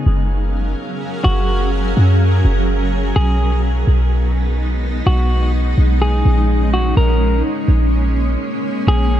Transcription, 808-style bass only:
0.06 0.75 F#1 loud
1.25 1.94 F#1 loud
1.97 2.43 F#2 medium
2.45 3.13 F#1 loud
3.16 3.85 B1 loud
3.87 5.02 B1 medium
5.07 5.75 B1 loud
5.78 6.24 B1 loud
6.25 6.94 A#1 loud
6.97 7.43 A#1 loud
7.68 8.37 A#1 loud
8.87 9.20 A#1 loud

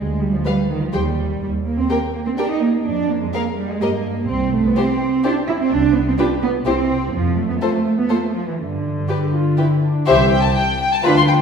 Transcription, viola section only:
0.46 0.54 G4 soft
0.94 1.02 G4 soft
1.90 1.98 G4 soft
2.39 2.47 G4 soft
3.34 3.42 G#4 soft
3.81 3.89 G4 soft
4.76 4.84 E4 soft
5.24 5.32 E4 soft
6.18 6.26 F4 soft
6.66 6.74 E4 soft
7.62 7.70 F4 soft
8.09 8.17 F4 soft
9.09 9.17 G4 medium
9.34 9.58 F4 medium
9.58 9.66 E4 soft
9.83 10.07 D4 soft
10.07 10.30 E3 soft
10.07 10.30 E4 soft
11.04 11.27 F3 soft
11.04 11.27 D4 soft

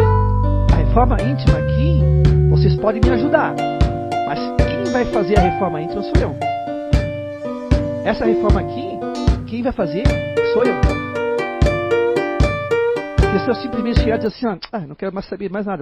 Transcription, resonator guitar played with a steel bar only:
0.00 1.25 B4 loud
1.19 1.26 D5 medium
1.48 2.21 C5 medium
3.58 4.07 F5 medium
4.12 4.59 F5 medium
4.59 5.09 D5 medium
5.13 5.37 D5 medium
5.36 6.37 G5 medium
6.41 6.91 F5 medium
6.94 8.46 D5 medium
10.09 10.33 D5 medium
10.37 10.59 A#4 medium
10.65 10.86 G4 medium
10.89 11.12 D5 medium
11.15 11.38 A#4 medium
11.38 11.62 G4 medium
11.66 11.89 D5 loud
11.91 12.14 A#4 medium
12.16 12.40 G4 medium
12.43 12.67 D5 medium
12.71 12.94 A#4 medium
12.96 13.19 G4 medium
13.22 13.71 G4 medium

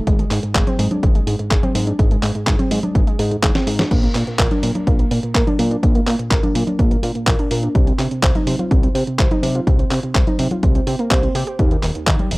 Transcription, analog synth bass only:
0.07 0.25 G#1 loud
0.31 0.40 G#2 medium
0.55 0.64 G#1 loud
0.79 0.88 G#2 medium
1.03 1.21 G#1 medium
1.27 1.36 G#2 medium
1.51 1.60 G#1 medium
1.75 1.93 G#2 medium
1.99 2.17 G#1 loud
2.23 2.32 G#2 medium
2.47 2.56 G#1 loud
2.71 2.80 G#2 medium
2.95 3.04 G#1 loud
3.19 3.37 G#2 medium
3.43 3.52 G#1 loud
3.67 3.85 G#2 medium
3.91 4.09 A#1 loud
4.15 4.24 A#2 medium
4.39 4.48 A#1 loud
4.63 4.72 A#2 medium
4.87 5.05 A#1 medium
5.11 5.20 A#2 medium
5.35 5.44 A#1 medium
5.59 5.77 A#2 medium
5.83 6.01 A#1 loud
6.07 6.16 A#2 medium
6.31 6.40 A#1 loud
6.55 6.64 A#2 medium
6.79 6.97 A#1 medium
7.03 7.12 A#2 medium
7.27 7.36 A#1 medium
7.51 7.69 A#2 medium
7.75 7.93 C2 loud
7.99 8.08 C3 medium
8.23 8.32 C2 loud
8.47 8.56 C3 medium
8.71 8.89 C2 medium
8.95 9.04 C3 medium
9.19 9.28 C2 medium
9.43 9.60 C3 medium
9.67 9.85 C2 loud
9.91 10.00 C3 medium
10.15 10.24 C2 loud
10.39 10.48 C3 medium
10.63 10.81 C2 medium
10.87 10.96 C3 medium
11.11 11.29 C2 loud
11.35 11.44 C3 loud
11.59 11.77 D#2 loud
11.83 11.92 D#1 medium
12.07 12.16 D#2 loud
12.31 12.37 D#1 medium

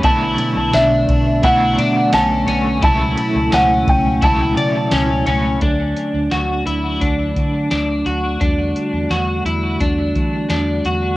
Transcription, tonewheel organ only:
0.00 5.58 B2 medium
0.00 2.80 D3 medium
0.00 2.79 A3 medium
0.00 2.80 B3 medium
2.83 5.59 F#3 medium
2.83 5.59 A3 medium
2.83 5.59 E4 medium
5.62 8.38 D3 medium
5.62 8.38 F#3 medium
5.62 11.16 A3 soft
5.62 8.38 D4 medium
8.41 11.16 D3 medium
8.41 11.16 G3 medium
8.41 11.16 F#4 medium

